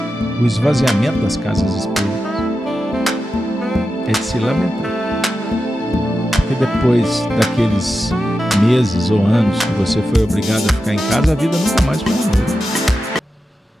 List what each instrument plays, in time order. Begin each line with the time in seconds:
Already playing: analog synth pad A#2 F3 A3 C4 D4, string section D5 D6
0.21 high conga
0.62 tenor saxophone C4
0.76 high conga
0.88 clap
1.15 high conga
1.42 analog synth pad G3 A3 C4 E4, string section A4 A5
1.57 high conga, low conga
1.97 clap, high conga
2.24 tenor saxophone E4
2.39 high conga
2.66 tenor saxophone D4
2.93 tenor saxophone C4, high conga
3.07 clap
3.34 high conga
3.61 tenor saxophone C4
3.75 high conga, low conga
4.15 clap, high conga
4.42 tenor saxophone C4
4.57 high conga
4.84 tenor saxophone A3
5.12 high conga
5.24 clap
5.51 high conga
5.78 analog synth pad A#2 F3 A3 C4 D4
5.93 high conga, low conga
6.34 clap, high conga
6.61 tenor saxophone E4
6.75 high conga
7.03 tenor saxophone D4
7.30 tenor saxophone C4, high conga
7.43 clap
7.57 tenor saxophone D4
7.70 tenor saxophone D4, high conga
8.11 tenor saxophone G4, high conga, low conga
8.39 tenor saxophone E4
8.52 clap, high conga
8.94 high conga
9.33 tenor saxophone C4
9.47 high conga
9.61 clap
9.88 high conga
10.15 analog synth pad G3 A3 C4 E4, string section A4 A5, kick, closed hi-hat, riser, shaker
10.29 high conga, low conga, shaker
10.42 open hi-hat
10.56 analog synth pad G3 A3 C4 E4, shaker
10.70 kick, clap, high conga, shaker
10.84 shaker
10.97 tenor saxophone E4, open hi-hat
11.11 closed hi-hat, high conga, shaker
11.24 kick, closed hi-hat, shaker
11.38 tenor saxophone D4, shaker
11.52 open hi-hat
11.65 tenor saxophone C4, closed hi-hat, high conga, shaker
11.78 kick, clap, closed hi-hat, shaker
11.94 closed hi-hat, shaker
12.06 cross-stick, open hi-hat, high conga
12.21 closed hi-hat, shaker
12.33 analog synth pad G3 A3 C4 E4, tenor saxophone C4, kick, closed hi-hat, shaker
12.47 high conga, low conga, shaker
12.61 open hi-hat
12.74 analog synth pad G3 A3 C4 E4, cross-stick, shaker
12.88 kick, clap, closed hi-hat, high conga, shaker
13.03 shaker
13.16 tenor saxophone C4, cross-stick, open hi-hat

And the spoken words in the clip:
o esvaziamento das casas espíritas. é de se lamentar. Porque depois daqueles meses ou anos que você foi obrigado a ficar em casa, a vida nunca mais foi a mesma.